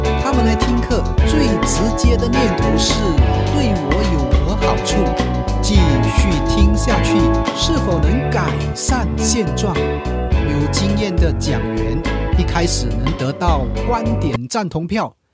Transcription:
Already playing: C#2 F#4 B4 D5 A5
0.04 D3 A3 B3 F#4, closed hi-hat, shaker
0.20 shaker
0.32 D2 A3 B3 F#4, closed hi-hat, shaker
0.48 shaker
0.61 A1, cross-stick, clap, closed hi-hat, shaker
0.77 shaker
0.90 F1, closed hi-hat, shaker
1.05 shaker
1.16 F#1 F#2 C#3 E3 F#4 C#5 E5, kick, closed hi-hat, shaker
1.20 A3 C#4
1.33 shaker
1.46 E3 A3 C#4, closed hi-hat, shaker
1.61 E1, cross-stick, shaker
1.75 clap, closed hi-hat, shaker
1.89 shaker
2.04 F#1, kick, closed hi-hat, shaker
2.18 shaker
2.33 F#2 C#3 E3 A3 C#4, closed hi-hat, shaker
2.48 shaker
2.61 A1 E3 A3 C#4, closed hi-hat, shaker
2.76 shaker
2.89 E1, cross-stick, clap, closed hi-hat, shaker
3.05 shaker
3.17 G1 F#3 B3 D4 D5 G5 B5, kick, crash
3.21 G2 D3
3.33 shaker
3.46 closed hi-hat, shaker
3.61 shaker
3.75 closed hi-hat, shaker
3.89 B1, cross-stick, shaker
4.04 clap, closed hi-hat, shaker
4.18 shaker
4.32 G1, kick, cross-stick, clap, closed hi-hat, shaker
4.48 shaker
4.61 G2 D3 F#3 B3 D4, closed hi-hat, shaker
4.77 shaker
4.89 A1 F#3 B3 D4, closed hi-hat, shaker
5.06 shaker
5.18 B1, cross-stick, clap, closed hi-hat, shaker
5.34 shaker
5.47 G#1, closed hi-hat, shaker
5.63 shaker
5.75 A1 A2 E3 G#3 C#4 E4 C#5 G#5 A5, kick, closed hi-hat, shaker
5.89 shaker
6.03 G#3 C#4 E4, closed hi-hat, shaker
6.17 F#1, kick, cross-stick, shaker
6.31 clap, closed hi-hat, shaker
6.46 shaker
6.61 G#1, kick, closed hi-hat, shaker
6.76 shaker
6.89 A2 E3 G#3 C#4 E4, closed hi-hat, shaker
7.06 shaker
7.17 A1 C#4 E4, closed hi-hat, shaker
7.21 G#3
7.34 shaker
7.46 cross-stick, clap, closed hi-hat, shaker
7.61 E1, shaker
7.75 C2, closed hi-hat, shaker
7.90 C#2, shaker
8.03 D2 D3 A3 B3, kick, closed hi-hat
8.08 F#4
8.32 closed hi-hat
8.48 cross-stick
8.60 closed hi-hat
8.89 D2, kick, cross-stick, closed hi-hat
9.17 D3 A3 B3 F#4, closed hi-hat
9.46 B1, closed hi-hat
9.73 D2 D3 A3 B3 F#4, cross-stick, closed hi-hat
10.05 B1, closed hi-hat
10.30 F#1 F#2 C#3 E3, kick, closed hi-hat
10.35 A3 E4
10.61 closed hi-hat
10.77 cross-stick
10.89 closed hi-hat
11.18 F#1, kick, closed hi-hat
11.46 C#3 E3 A3 E4, closed hi-hat
11.77 E1, closed hi-hat
12.03 G#1 C#3 E3 A3 E4, cross-stick, closed hi-hat
12.32 G1 F#3 B3 D4, kick, closed hi-hat
12.36 G2 D3
12.62 closed hi-hat
12.91 closed hi-hat
13.06 cross-stick
13.19 closed hi-hat
13.47 G1, kick, cross-stick, closed hi-hat
13.74 D3 F#3 B3 D4, closed hi-hat
14.05 G1, closed hi-hat
14.31 D3 F#3

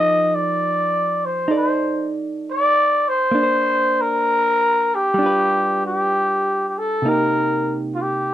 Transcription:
Already playing: F3 D#4 A4 D#5
0.35 D5
1.25 C5
1.48 D#4 A4 D5
1.57 C5
2.51 D5
3.09 C5
3.31 A#3 D4
3.43 C5
4.01 A#4
4.95 G4
5.14 G3
5.19 D4
5.23 F4 B4
5.86 G4
6.68 G4
6.78 A4
7.02 C3 A#3 D#4
7.08 G4 A#4
7.95 F4
8.02 G4

